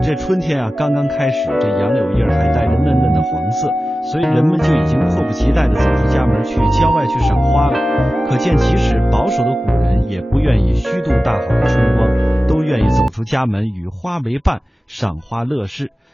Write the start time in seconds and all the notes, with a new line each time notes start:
Already playing: B3 D4 F#4 A4 C#5 F#5
0.20 B1
0.75 E5
1.47 B3 D4 F#4 A4
1.51 B4 D5
1.88 C#5
2.14 B1
2.25 D#2 A#3 C#4 D#4 F#4 F5
2.30 C#5
2.66 D#2 F#5
3.32 D#3
4.23 D#3
4.59 D#2 A#3 C#4 D#4 F#4
4.64 D#5
5.01 F2
5.40 A#1
5.75 C2 A#3 D4 D#4 G4
5.80 C5
6.57 G1 A#5
7.20 A#1 G5
7.35 C2 F5
7.70 A#3 D4 D#4 G4
7.75 C5
7.98 C2 D#5
8.13 G5
8.49 A#1 A#3 C#4 F4 G#4
8.54 A#4
8.61 C5
8.90 F5
9.68 A#1
10.31 G#1
10.46 A#1
10.85 A#4 C#5
11.10 C2 C#5 F5
11.24 A#1 C5 D#5
11.50 A#1 A#4 C#5
11.61 B1 B3 D4 F#4 A4
11.66 C#5
12.81 B1 A5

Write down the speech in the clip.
这春天啊，刚刚开始，这杨柳叶还带着嫩嫩的黄色，所以人们就已经迫不及待的走出家门去郊外去赏花了。可见，即使保守的古人也不愿意虚度大好的春光，都愿意走出家门与花为伴，赏花乐事。